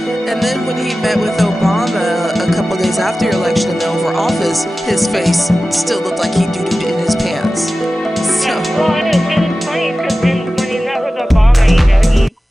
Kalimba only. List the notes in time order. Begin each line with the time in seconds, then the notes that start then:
0.07 B4
0.31 E5
0.55 F#4
0.79 F#4
1.03 B4
1.28 E5
1.52 D5
1.76 E4
2.00 B4
2.24 E5
2.48 F#4
2.73 F#4
2.97 E5
3.21 B4
3.45 B4
3.69 E4
3.94 B4
4.18 E5
4.42 G4
4.66 G4
4.90 B4
5.15 E5
5.39 D5
5.63 E4
5.87 B4
6.11 E5
6.35 G4
6.59 G4
6.84 B4
7.08 E5
7.32 D5
7.57 E4
7.81 B4
8.05 E5
8.29 F#4
8.53 F#4
8.77 B4
9.02 E5
9.26 D5
9.50 E4
9.74 B4
9.99 E5
10.23 F#4
10.47 F#4
10.71 B4
10.95 E5
11.19 D5
11.44 E4
11.68 B4
11.92 E5
12.16 G4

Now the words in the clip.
and then when he met with Obama a couple days after your election in the Oval Office, his face still looked like he doo-dooed in his pants. So, Yeah. Well, and, it, it's funny because when he met with Obama, you know, he